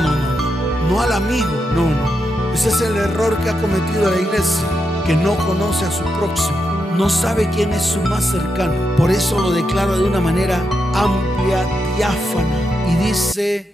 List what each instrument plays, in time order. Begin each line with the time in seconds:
Already playing: clean electric guitar A3 D4 F#4, analog synth pad A4 B4 D5 A5
0.04 fingered electric bass B1, clean electric guitar B2 A4, synth bell E6
0.38 fingered electric bass B1, clean electric guitar D4, synth bell D6
0.71 fingered electric bass B1, clean electric guitar F#4
1.04 fingered electric bass B1, clean electric guitar A4, synth bell F#6
1.38 clean electric guitar A3, synth bell E6
1.71 fingered electric bass B1, clean electric guitar F#4
2.04 fingered electric bass B1, clean electric guitar A4, synth bell D6
2.37 fingered electric bass B1, clean electric guitar F#4
2.71 fingered electric bass E2, clean electric guitar E3 F#4, analog synth pad D5 E5 F#5, synth bell E6
3.04 fingered electric bass E2, clean electric guitar D4
3.38 fingered electric bass E2, clean electric guitar E4
3.71 fingered electric bass E2, clean electric guitar F#4
4.04 clean electric guitar G3, synth bell D6
4.38 fingered electric bass E2, clean electric guitar E4
4.71 fingered electric bass E2, clean electric guitar F#4
5.05 fingered electric bass E2, clean electric guitar E4
5.38 fingered electric bass E2, clean electric guitar E3 F#4, synth bell C#6
5.71 fingered electric bass E2, clean electric guitar D4
6.04 fingered electric bass E2, clean electric guitar E4, synth bell B5
6.37 fingered electric bass E2, clean electric guitar F#4, synth bell D6
6.71 clean electric guitar G3
7.04 fingered electric bass E2, clean electric guitar E4
7.38 fingered electric bass E2, clean electric guitar F#4
7.71 fingered electric bass E2, clean electric guitar E4
8.04 fingered electric bass B1, clean electric guitar B2 A4, analog synth pad F#4 B4 D5 A5, synth bell E6
8.38 fingered electric bass B1, clean electric guitar D4
8.71 fingered electric bass B1, clean electric guitar F#4
9.04 fingered electric bass B1, clean electric guitar A4
9.37 clean electric guitar A3, synth bell D6
9.71 fingered electric bass B1, clean electric guitar F#4
10.04 fingered electric bass B1, clean electric guitar A4
10.38 fingered electric bass B1, clean electric guitar F#4
10.71 fingered electric bass B1, clean electric guitar B2 A4, analog synth pad B5, synth bell C#6
11.04 fingered electric bass B1, clean electric guitar D4, synth bell B5
11.38 fingered electric bass B1, clean electric guitar F#4, synth bell A5
11.71 fingered electric bass B1, clean electric guitar A4
12.04 clean electric guitar A3
12.37 fingered electric bass B1, clean electric guitar F#4
12.71 fingered electric bass B1, clean electric guitar A4
13.05 fingered electric bass B1, clean electric guitar F#4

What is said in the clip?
no, no, no. No al amigo. No, no, no. Ese es el error que ha cometido la iglesia, que no conoce a su próximo no sabe quién es su más cercano. Por eso lo declara de una manera amplia, diáfana, y dice,